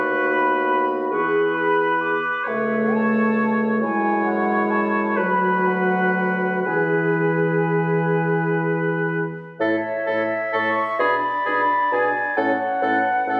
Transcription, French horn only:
0.00 2.16 B3 medium
2.47 3.84 A3 medium
3.83 5.21 G#3 medium
5.20 6.65 F#3 medium
6.65 9.24 E3 medium
9.61 9.77 E4 medium
10.08 10.24 E4 medium
10.54 10.70 E4 medium
11.01 11.17 D4 medium
11.48 11.64 D4 medium
11.93 12.09 D4 soft
12.38 12.54 C#4 medium
12.83 12.99 C#4 medium
13.27 13.39 C#4 medium

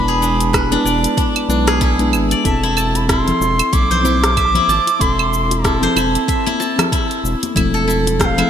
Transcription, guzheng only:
0.00 0.22 D4 medium
0.00 0.53 B4 medium
0.00 0.80 D5 medium
0.08 1.67 G#4 loud
0.22 0.71 D4 medium
0.53 2.58 B4 medium
0.72 1.17 D4 loud
0.85 2.31 D5 medium
1.17 1.49 D4 medium
1.50 4.29 D4 medium
1.67 2.83 G#4 loud
1.81 2.63 E4 loud
2.32 4.16 D5 medium
2.46 4.18 E5 medium
2.63 3.09 E4 loud
2.77 4.22 A5 medium
3.09 3.72 E4 medium
3.73 4.04 E4 medium
3.91 5.82 C5 loud
4.05 4.55 E4 medium
4.37 6.09 E5 medium
4.55 5.00 E4 loud
4.69 6.14 A5 medium
5.01 5.64 E4 medium
5.64 5.96 E4 medium
5.83 7.81 C5 loud
5.96 6.46 E4 medium
6.28 8.00 E5 medium
6.46 6.92 E4 loud
6.60 8.05 A5 medium
6.92 7.55 E4 medium
7.56 7.87 E4 medium
7.74 8.50 A4 medium
7.88 8.38 E4 medium
8.19 8.50 C5 medium
8.38 8.50 E4 loud

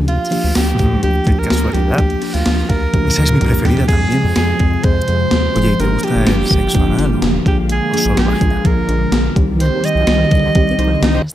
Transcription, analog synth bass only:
0.00 0.19 D2 loud
0.44 0.52 D2 medium
0.56 0.73 D2 medium
0.79 0.97 D2 loud
1.04 1.21 D2 loud
1.27 1.44 D2 loud
1.51 1.68 D2 loud
1.74 1.91 C#2 medium
1.98 2.16 D2 loud
2.34 2.43 D2 medium
2.46 2.63 D2 medium
2.70 2.87 D2 medium
2.94 3.11 D2 loud
3.18 3.35 D2 loud
3.41 3.58 C2 loud
3.65 3.82 E2 medium
3.89 4.06 F2 medium
4.24 4.33 F2 medium
4.37 4.54 F2 loud
4.60 4.77 F2 medium
4.84 5.01 F2 loud
5.09 5.25 F2 medium
5.32 5.49 D#2 medium
5.56 5.73 F#1 medium
5.79 5.97 G1 loud
6.15 6.24 G1 medium
6.27 6.44 G1 loud
6.51 6.68 G1 medium
6.75 6.92 G1 loud
6.98 7.15 G1 medium
7.22 7.39 F1 medium
7.46 7.80 A#1 loud
8.05 8.14 A#1 medium
8.17 8.35 A#1 loud
8.41 8.58 A#1 medium
8.65 8.82 A#1 loud
8.88 9.06 A#1 loud
9.12 9.29 A#1 medium
9.36 9.71 C2 loud
9.95 10.04 C2 medium
10.07 10.24 C2 loud
10.32 10.49 C2 loud
10.55 10.73 C2 loud
10.78 10.96 C2 medium
11.02 11.20 C2 medium

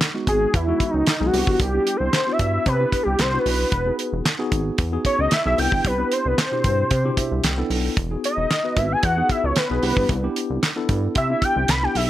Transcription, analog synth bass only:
0.27 0.46 G#1 medium
0.54 0.73 E2 loud
0.94 1.03 C#2 medium
1.21 1.30 B1 medium
1.33 1.44 C2 loud
1.47 1.56 G1 loud
1.60 1.79 C2 loud
2.00 2.09 C2 loud
2.40 2.59 G2 medium
2.66 2.85 C3 loud
3.07 3.16 C2 medium
3.19 3.39 C2 medium
3.46 3.65 B1 loud
3.72 3.91 E1 loud
4.13 4.22 E1 loud
4.52 4.71 G#1 medium
4.79 4.98 E2 loud
5.19 5.28 C#2 loud
5.46 5.55 B1 medium
5.58 5.69 C2 loud
5.72 5.81 G1 loud
5.85 6.04 C2 loud
6.26 6.34 C2 loud
6.64 6.84 G2 medium
6.91 7.10 C3 loud
7.32 7.41 C2 medium
7.44 7.63 C2 medium
7.70 7.90 B1 loud
7.97 8.16 E1 loud
8.37 8.47 E1 loud
8.77 8.96 G#1 medium
9.03 9.23 E2 loud
9.44 9.53 C#2 loud
9.70 9.79 B1 medium
9.83 9.93 C2 loud
9.97 10.06 G1 loud
10.09 10.28 C2 loud
10.50 10.59 C2 medium
10.89 11.08 G2 medium
11.16 11.35 C3 loud
11.56 11.65 C2 loud
11.69 11.88 C2 medium
11.95 12.10 B1 loud

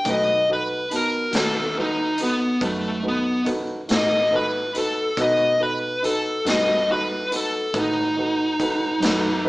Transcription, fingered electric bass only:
0.05 1.29 B1 medium
1.33 2.57 D#2 medium
2.61 3.86 F#2 medium
3.90 5.14 A2 medium
5.17 6.42 B2 medium
6.45 7.71 G2 medium
7.74 8.99 A2 medium
9.00 9.48 F#2 medium

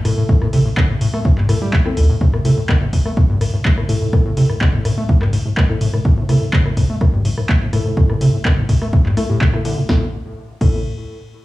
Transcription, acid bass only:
0.05 0.12 A2 loud
0.18 0.24 A2 medium
0.29 0.33 A2 loud
0.42 0.48 A2 loud
0.53 0.60 C3 loud
0.66 0.69 A2 medium
0.77 0.87 D3 loud
0.90 0.96 A2 medium
1.01 1.08 A2 loud
1.14 1.20 A3 loud
1.25 1.29 A2 loud
1.38 1.47 G2 medium
1.49 1.56 A2 loud
1.62 1.75 G3 loud
1.73 1.77 C4 medium
1.86 1.95 C4 medium
1.97 2.07 A1 medium
2.10 2.16 A2 loud
2.21 2.25 A2 loud
2.34 2.40 A2 loud
2.45 2.52 C3 loud
2.58 2.61 A2 medium
2.69 2.79 D3 loud
2.82 2.88 A2 medium
2.93 3.00 A2 loud
3.06 3.12 A3 loud
3.17 3.21 A2 loud
3.30 3.39 G2 loud
3.41 3.45 A2 medium
3.54 3.57 A2 medium
3.65 3.72 A3 medium
3.78 3.84 A2 medium
3.89 3.96 A2 loud
4.02 4.08 A2 medium
4.13 4.17 A2 loud
4.26 4.32 A2 loud
4.37 4.44 C3 loud
4.50 4.53 A2 medium
4.61 4.71 D3 loud
4.74 4.80 A2 medium
4.85 4.92 A2 loud
4.98 5.04 A3 loud
5.09 5.13 A2 loud
5.22 5.31 G2 loud
5.33 5.37 A2 medium
5.46 5.49 A2 medium
5.57 5.64 A3 medium
5.70 5.76 A2 medium
5.81 5.88 A2 loud
5.94 6.00 A2 medium
6.05 6.09 A2 loud
6.18 6.24 A2 loud
6.29 6.36 C3 loud
6.42 6.45 A2 medium
6.53 6.63 D3 medium
6.66 6.72 A2 medium
6.77 6.84 A2 loud
6.90 6.96 A3 loud
7.01 7.05 A2 loud
7.14 7.23 G2 loud
7.25 7.29 A2 medium
7.38 7.41 A2 medium
7.49 7.56 A3 medium
7.62 7.68 A2 medium
7.73 7.80 A2 loud
7.86 7.92 A2 medium
7.97 8.01 A2 loud
8.10 8.16 A2 loud
8.21 8.28 C3 loud
8.34 8.37 A2 medium
8.45 8.55 D3 loud
8.58 8.64 A2 medium
8.69 8.76 A2 loud
8.82 8.88 A3 loud
8.93 8.97 A2 loud
9.06 9.15 G2 medium
9.17 9.24 A3 loud
9.30 9.39 A2 loud
9.41 9.51 A2 loud
9.54 9.60 A2 medium
9.65 9.79 D3 medium
9.78 9.81 G2 medium
9.89 10.03 A2 loud
10.61 10.83 A2 loud

